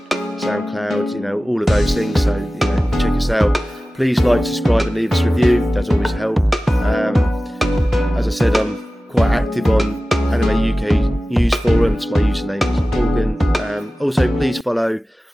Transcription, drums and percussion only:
0.11 snare
1.67 kick, crash
2.15 kick
2.61 snare
2.78 kick
3.41 kick
3.55 cross-stick, snare
4.17 kick
4.65 kick
4.80 snare
5.42 kick
5.91 kick
6.05 cross-stick
6.36 kick
6.52 snare
6.67 kick
7.15 kick
7.61 snare
7.78 kick
8.40 kick
8.55 cross-stick, snare
9.17 kick
9.65 kick
9.80 snare
10.11 snare
10.90 kick
11.36 kick
11.52 snare
11.67 kick
12.15 kick
12.61 snare
12.78 kick
13.40 kick
13.55 cross-stick, snare
14.17 kick

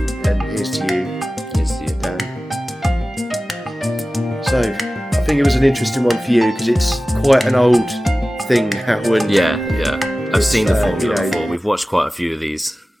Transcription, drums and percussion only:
0.08 closed hi-hat, shaker
0.24 kick, closed hi-hat, shaker
0.40 low woodblock
0.57 shaker
0.73 closed hi-hat, shaker
0.89 finger snap, closed hi-hat, shaker
1.22 low woodblock, shaker
1.38 closed hi-hat, shaker
1.55 kick, closed hi-hat, shaker
1.87 kick, shaker
2.03 closed hi-hat, low woodblock, shaker
2.20 finger snap, closed hi-hat, shaker
2.52 shaker
2.68 closed hi-hat, shaker
2.85 kick, closed hi-hat, low woodblock, shaker
3.18 shaker
3.34 closed hi-hat, shaker
3.50 finger snap, closed hi-hat, shaker
3.66 low woodblock
3.83 shaker
3.99 closed hi-hat, shaker
4.15 closed hi-hat, shaker
4.47 kick, low woodblock, shaker
4.63 closed hi-hat, shaker
4.80 finger snap, closed hi-hat, shaker
5.12 kick, shaker
5.29 closed hi-hat, low woodblock
5.45 kick, closed hi-hat, shaker
5.78 shaker
5.94 closed hi-hat, shaker
6.11 finger snap, closed hi-hat, low woodblock, shaker
6.59 closed hi-hat, shaker
6.75 kick, closed hi-hat, shaker
6.80 closed hi-hat
6.84 closed hi-hat
6.88 closed hi-hat, low woodblock
7.08 kick, shaker
7.24 closed hi-hat, shaker
7.33 closed hi-hat
7.41 finger snap, closed hi-hat, shaker
7.50 closed hi-hat
7.74 low woodblock, shaker
7.90 closed hi-hat, shaker
8.06 kick, closed hi-hat, shaker
8.40 low woodblock, shaker
8.56 closed hi-hat, shaker
8.72 finger snap, closed hi-hat, shaker
9.04 shaker
9.20 closed hi-hat, low woodblock, shaker
9.37 closed hi-hat, shaker
9.70 kick
9.85 closed hi-hat, shaker
10.02 finger snap, closed hi-hat, low woodblock, shaker
10.35 kick, shaker
10.51 closed hi-hat
10.67 kick, closed hi-hat, shaker
10.83 low woodblock
11.00 shaker
11.17 closed hi-hat, shaker
11.33 finger snap, closed hi-hat, shaker

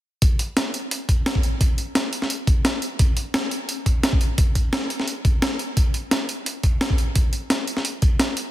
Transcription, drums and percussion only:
0.22 kick, closed hi-hat
0.39 closed hi-hat
0.57 snare, closed hi-hat
0.74 closed hi-hat
0.91 closed hi-hat
1.09 kick, closed hi-hat
1.26 snare, closed hi-hat
1.35 kick
1.43 closed hi-hat
1.61 kick, closed hi-hat
1.78 closed hi-hat
1.95 snare, closed hi-hat
2.13 closed hi-hat
2.22 snare
2.30 closed hi-hat
2.47 kick, closed hi-hat
2.65 snare, closed hi-hat
2.82 closed hi-hat
2.99 kick, closed hi-hat
3.17 closed hi-hat
3.34 snare, closed hi-hat
3.51 closed hi-hat
3.69 closed hi-hat
3.86 kick, closed hi-hat
4.03 snare, closed hi-hat
4.13 kick
4.21 closed hi-hat
4.38 kick, closed hi-hat
4.55 kick, closed hi-hat
4.73 snare, closed hi-hat
4.90 closed hi-hat
5.00 snare
5.08 closed hi-hat
5.25 kick, closed hi-hat
5.42 snare, closed hi-hat
5.59 closed hi-hat
5.77 kick, closed hi-hat
5.94 closed hi-hat
6.11 snare, closed hi-hat
6.29 closed hi-hat
6.46 closed hi-hat
6.63 kick, closed hi-hat
6.81 snare, closed hi-hat
6.90 kick
6.98 closed hi-hat
7.15 kick, closed hi-hat
7.33 closed hi-hat
7.50 snare, closed hi-hat
7.68 closed hi-hat
7.77 snare
7.85 closed hi-hat
8.02 kick, closed hi-hat
8.19 snare, closed hi-hat
8.37 closed hi-hat

